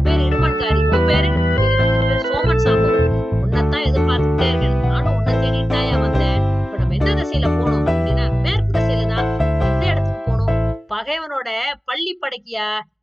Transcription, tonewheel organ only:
0.32 0.97 A4 medium
0.93 1.36 B4 loud
1.37 1.57 B4 loud
1.58 2.01 C5 loud
2.02 2.22 C5 medium
2.24 2.38 B4 medium
2.39 2.45 B4 medium
2.47 3.07 A4 medium

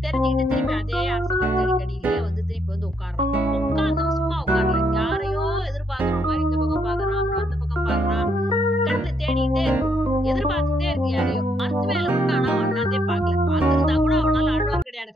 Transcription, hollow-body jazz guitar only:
0.51 0.63 D#3 soft
0.51 0.64 A#3 medium
0.51 0.64 D4 medium
1.42 1.63 A3 soft
1.42 1.63 D4 soft
1.42 1.64 F#4 soft
2.04 2.16 E3 medium
2.04 2.16 B3 medium
2.04 2.16 D4 medium
2.04 2.17 G#4 soft
3.33 3.90 G#3 soft
3.33 3.90 C#4 soft
3.33 3.91 E4 soft
4.47 5.04 G3 soft
4.47 5.04 A#3 medium
4.47 5.05 E4 medium
5.99 6.21 F3 medium
5.99 6.21 C4 soft
5.99 6.21 D#4 soft
5.99 6.21 G#4 medium
7.88 8.27 D3 soft
7.88 8.27 G#3 soft
7.88 8.27 C4 soft
7.88 8.28 F4 soft
8.88 9.01 D#3 soft
8.88 9.02 A#3 medium
8.88 9.02 D4 soft
9.65 9.78 D#3 medium
9.65 9.79 A#3 medium
9.65 9.79 D4 medium
11.17 11.30 F3 medium
11.17 11.31 B3 medium
11.17 11.31 D4 medium
12.08 12.45 F3 soft
12.08 12.45 A#3 medium
12.08 12.45 D#4 medium
12.47 12.68 F3 soft
12.47 12.68 A#3 medium
12.47 12.69 D#4 medium
13.60 13.82 D#3 medium
13.60 13.82 A#3 medium
13.60 13.83 C#4 medium
13.60 13.83 F#4 medium

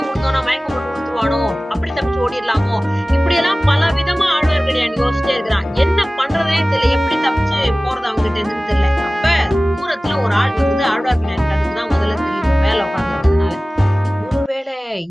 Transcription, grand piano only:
0.70 1.42 F3 medium
0.70 1.42 A#3 medium
0.70 1.43 D#4 medium
0.70 1.43 G4 medium
1.50 1.86 F3 medium
1.50 1.86 A#3 medium
1.50 1.86 D#4 medium
1.50 1.86 A#4 medium
1.89 2.02 F3 medium
1.89 2.02 A#3 medium
1.89 2.03 D#4 medium
1.89 2.03 G4 medium
2.56 3.29 F3 medium
2.56 3.29 A#3 medium
2.56 3.29 D#4 medium
2.56 3.30 G4 medium
3.36 3.73 F3 medium
3.36 3.73 A#3 medium
3.36 3.73 D#4 medium
3.36 3.73 G4 medium
3.76 3.90 F3 medium
3.76 3.90 A#3 medium
3.76 3.90 D#4 medium
3.76 3.90 G4 medium
4.42 5.16 F3 medium
4.42 5.16 A#3 medium
4.42 5.16 D#4 medium
4.42 5.17 G4 medium
5.23 5.60 F3 medium
5.23 5.60 A#3 medium
5.23 5.60 D#4 medium
5.23 5.60 G4 medium
5.63 5.76 F3 medium
5.63 5.77 A#3 medium
5.63 5.77 D#4 medium
5.63 5.77 F4 medium
6.30 7.04 F3 medium
6.30 7.04 A#3 medium
6.30 7.04 D#4 medium
6.30 7.04 G4 medium
7.11 7.47 F3 medium
7.11 7.48 A#3 medium
7.11 7.48 D#4 medium
7.11 7.48 G4 medium
7.51 7.64 F3 medium
7.51 7.64 A#3 medium
7.51 7.64 D#4 medium
7.51 7.65 G4 medium
8.18 8.91 F3 medium
8.18 8.91 A#3 medium
8.18 8.91 D#4 medium
8.18 8.91 G5 medium
8.97 9.34 F3 medium
8.97 9.34 A#3 medium
8.97 9.35 D#4 medium
8.97 9.34 G5 medium
9.38 9.51 F3 medium
9.38 9.51 A#3 medium
9.38 9.51 D#4 medium
9.38 9.52 G4 medium
10.04 10.78 F3 medium
10.04 10.78 A#3 medium
10.04 10.78 D#4 medium
10.04 10.78 G4 medium
10.84 11.21 F3 medium
10.84 11.21 A#3 medium
10.84 11.21 D#4 medium
10.84 11.21 G4 medium
11.23 11.37 F3 medium
11.23 11.37 A#3 medium
11.23 11.37 D#4 medium
11.23 11.38 G4 medium
11.91 12.64 F3 medium
11.91 12.64 A#3 medium
11.91 12.64 D#4 medium
11.91 12.64 G4 medium
12.72 13.08 F3 medium
12.72 13.08 A#3 medium
12.72 13.08 D#4 medium
12.72 13.08 G#4 medium
13.12 13.25 F3 medium
13.12 13.25 A#3 medium
13.12 13.25 D#4 medium
13.12 13.25 G4 medium
13.79 14.46 F3 medium
13.79 14.46 A#3 medium
13.79 14.46 D#4 medium
13.79 14.46 G4 medium

